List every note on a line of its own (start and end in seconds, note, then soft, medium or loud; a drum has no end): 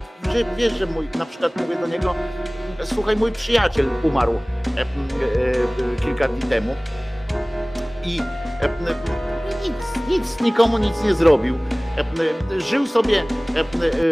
0.00 0.19 B3 medium
0.00 0.21 D4 medium
0.00 0.22 G#4 medium
0.23 1.10 D#1 medium
0.23 1.52 F#3 medium
0.23 1.53 D#4 medium
0.23 kick loud
0.23 ride medium
0.30 1.55 F4 medium
0.69 snare soft
0.69 ride medium
1.13 snare loud
1.13 ride medium
1.40 snare soft
1.56 1.96 F#3 medium
1.56 1.97 D#4 medium
1.56 1.98 F4 loud
1.56 snare medium
1.56 ride medium
1.84 snare soft
1.98 3.79 D#1 medium
1.98 3.72 F#3 medium
1.98 3.74 D#4 medium
1.98 kick loud
1.98 ride medium
2.06 3.75 F4 loud
2.46 ride medium
2.89 snare loud
2.89 ride medium
3.16 snare soft
3.35 ride medium
3.58 kick medium
3.75 4.42 G#1 medium
3.75 5.04 A#3 medium
3.75 5.06 B3 medium
3.75 kick loud
3.75 ride medium
3.82 5.08 F#4 loud
4.21 kick medium
4.21 ride medium
4.47 5.07 B1 loud
4.64 snare loud
4.64 ride medium
5.09 5.95 G#1 medium
5.09 5.49 A#3 medium
5.09 5.50 B3 medium
5.09 5.51 A#4 medium
5.09 ride medium
5.35 kick medium
5.53 5.93 A#3 medium
5.53 5.94 B3 medium
5.53 5.95 F#4 medium
5.53 ride medium
5.79 ride soft
5.96 7.32 G#1 medium
5.96 7.25 A#3 medium
5.96 7.27 B3 medium
5.96 kick medium
5.96 ride medium
6.03 7.28 F#4 loud
6.23 ride soft
6.41 snare loud
6.41 ride medium
6.86 ride medium
7.28 10.36 F1 medium
7.28 8.57 G#3 medium
7.28 8.59 D#4 medium
7.28 kick loud
7.28 ride medium
7.35 8.60 F4 medium
7.75 snare soft
7.75 ride medium
8.18 10.42 F5 loud
8.18 snare loud
8.18 ride medium
8.45 snare soft
8.62 9.02 G#3 medium
8.62 9.03 D#4 medium
8.62 9.04 F4 loud
8.62 kick medium
8.62 ride medium
8.89 11.27 D#5 loud
8.89 snare soft
9.04 10.78 G#3 medium
9.04 10.79 D#4 medium
9.04 kick loud
9.04 ride medium
9.09 10.81 F4 medium
9.09 9.85 B4 medium
9.51 ride medium
9.79 12.62 A#4 medium
9.95 snare loud
9.95 ride medium
10.22 snare soft
10.38 snare loud
10.38 ride medium
10.43 13.46 G#4 medium
10.63 12.12 A#1 loud
10.63 snare medium
10.63 ride medium
10.81 12.10 B3 medium
10.81 12.12 D4 medium
10.81 kick loud
10.81 ride medium
10.88 12.13 G#4 loud
11.27 kick medium
11.27 ride medium
11.71 snare loud
11.71 ride medium
12.15 12.55 B3 medium
12.15 12.56 D4 medium
12.15 12.57 B4 medium
12.15 ride medium
12.41 kick medium
12.59 12.99 B3 medium
12.59 13.00 D4 medium
12.59 13.01 G#4 medium
12.59 ride medium
12.86 ride soft
13.02 14.03 F1 medium
13.02 14.03 B3 medium
13.02 14.03 D4 medium
13.02 snare loud
13.02 ride medium
13.08 14.03 G#4 medium
13.29 snare loud
13.29 ride medium
13.47 snare loud
13.47 ride medium
13.73 snare loud
13.73 ride medium
13.92 snare medium
13.92 ride medium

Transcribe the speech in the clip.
że wiesz, że mój, na przykład mówię do niego, słuchaj, mój przyjaciel umarł kilka dni temu i e, nic, nic, nikomu nic nie zrobił. E, żył sobie e,